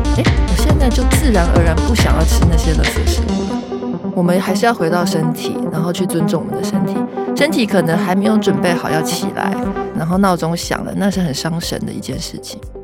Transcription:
0.05 A#1 D4, open hi-hat
0.15 A#2, closed hi-hat
0.26 A#3, kick, clap, closed hi-hat
0.37 A#1 D4, closed hi-hat
0.48 A#1 A3, open hi-hat
0.59 A#1 A#3, cross-stick, closed hi-hat
0.69 kick, closed hi-hat
0.80 A#1 A#3, closed hi-hat
0.91 A#1 D4, open hi-hat
1.02 A#1 C4, closed hi-hat
1.13 A3, kick, cross-stick, clap, closed hi-hat
1.23 A#1, closed hi-hat
1.34 A#1 A#3, open hi-hat
1.45 A#1 C4, closed hi-hat
1.56 A#3, kick, closed hi-hat
1.67 D2 A#3, closed hi-hat
1.77 D2 D4, cross-stick, open hi-hat
1.88 D2, closed hi-hat
1.99 A#3, kick, clap, closed hi-hat
2.10 C2 D4, closed hi-hat
2.21 C2 A3, open hi-hat
2.31 C2 A#3, cross-stick, closed hi-hat
2.42 kick, closed hi-hat
2.53 A#1 A#3, closed hi-hat
2.64 A#1 C4, open hi-hat
2.74 A#1 A3, closed hi-hat
2.85 A#3, clap, closed hi-hat
2.96 D2, cross-stick, closed hi-hat
3.07 D2 F4, open hi-hat
3.18 D2 A#3, closed hi-hat
3.28 G3, crash
3.39 G3
3.50 B3
3.72 G4
3.82 B3
3.93 F3
4.04 G3
4.26 G3
4.36 B3
4.47 G#3
4.58 F3
4.80 G4
4.90 G#3
5.01 G3
5.12 G3
5.23 B3
5.44 G4
5.55 B3
5.66 F3
5.77 G3
5.98 G3
6.09 B3
6.20 G#3
6.31 F3
6.52 G4
6.63 G#3
6.74 G3
6.85 G3
6.95 B3
7.17 G4
7.28 B3
7.39 F3
7.49 G3
7.71 G3
7.82 B3
7.92 G#3
8.03 F3
8.25 G4
8.36 G#3
8.46 G3
8.57 G3
8.68 B3
8.90 G4
9.00 B3
9.11 F3
9.22 G3
9.44 G3
9.54 B3
9.65 G3
9.76 G4

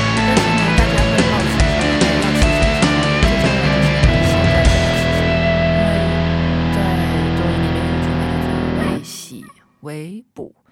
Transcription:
Already playing: A1 A2 E3 A3 C#4 E4 C#5
0.14 A1 A2 E3 A3 C#4 E4 A4, ride
0.35 A1 A2 E3 A3 C#4 E4 A4, snare, ride
0.56 A2 E3 A3 C#4 E4, ride
0.69 B4
0.76 A1 A2 E3 A3 C#4 E4 C#5, kick, ride
0.95 A1 A2 E3 A3 C#4 E4, kick, ride
1.00 A2
1.15 A2 E3 A3 C#4 E4, snare, ride
1.19 E1 A2 A3 B4
1.36 C#2 A2 E3 A3 C#4 E4, ride
1.41 A2 E3 A3
1.58 D2 D3 A3 D4 F#4 E5, kick, ride
1.78 D3 A3 D4 F#4 D5, ride
1.82 D3 A3 D4
1.91 snare
1.99 D2 D3 A3 D4 F#4, snare, ride
2.21 D2 D3 A3 D4 F#4, ride
2.35 D5
2.40 D2 D3 A3 D4 F#4 E5, kick, ride
2.61 D3 A3 D4 F#4, kick, ride
2.82 D2 D3 A3 D4 F#4 D5, snare, ride
3.01 D2 D3 A3 D4 F#4, ride
3.21 C2 C3 E3 G3 C4 E4 E5, kick, snare
3.42 C2 C3 E3 G3 C4 E4 C5, snare
3.62 C2 C3 E3 G3 C4 E4, high tom
3.67 D5
3.82 C3 E3 G3 C4 E4, high tom
4.03 E1 E2 B2 E3 G3 B3 E4, kick, mid tom
4.07 E3 E5
4.14 mid tom
4.24 E1 E2 B2 E3 G3 B3 E4, mid tom
4.34 mid tom
4.44 B1 E2 B2 E3 G3 B3 E4, mid tom
4.55 floor tom
4.64 E1 E2 B2 E3 G3 B3 E4 E5, kick, crash
4.69 E3

